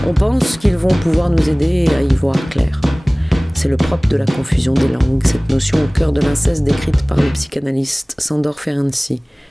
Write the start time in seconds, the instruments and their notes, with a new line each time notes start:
0.16 fingered electric bass C#2, kick, closed hi-hat
0.41 snare, closed hi-hat
0.53 muted fingered electric bass stroke
0.65 fingered electric bass A1, kick, closed hi-hat
0.89 fingered electric bass G1, snare, closed hi-hat
1.13 fingered electric bass C2, kick, closed hi-hat
1.25 fingered electric bass C#2
1.37 fingered electric bass D2, kick, snare, closed hi-hat
1.61 fingered electric bass C#2, closed hi-hat
1.86 snare, closed hi-hat
2.10 fingered electric bass F2, kick, closed hi-hat
2.34 snare, closed hi-hat
2.46 muted fingered electric bass stroke
2.58 fingered electric bass D2, kick, closed hi-hat
2.82 fingered electric bass C#2, snare, closed hi-hat
3.07 fingered electric bass D2, kick, closed hi-hat
3.19 fingered electric bass D#2
3.31 fingered electric bass E2, kick, snare, closed hi-hat
3.56 fingered electric bass D#2, closed hi-hat
3.79 snare, closed hi-hat
4.03 fingered electric bass G#2, kick, closed hi-hat
4.27 snare, closed hi-hat
4.40 muted fingered electric bass stroke
4.51 fingered electric bass E2, kick, closed hi-hat
4.76 fingered electric bass D#2, snare, closed hi-hat
5.00 fingered electric bass G1, kick, closed hi-hat
5.13 fingered electric bass G#1
5.25 fingered electric bass A1, kick, snare, closed hi-hat
5.49 fingered electric bass G1, closed hi-hat
5.73 snare, closed hi-hat
5.96 fingered electric bass C#2, kick, closed hi-hat
6.21 fingered electric bass A1, snare, closed hi-hat
6.45 kick, closed hi-hat
6.58 fingered electric bass G1
6.69 snare, closed hi-hat
6.81 fingered electric bass F1
6.93 fingered electric bass C#2, kick, closed hi-hat
7.17 fingered electric bass D2, snare, crash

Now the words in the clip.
On pense qu'ils vont pouvoir nous aider à y voir clair. C'est le propre de la confusion des langues, cette notion au cœur de l'inceste décrite par le psychanalyste Sandor Ferenczi,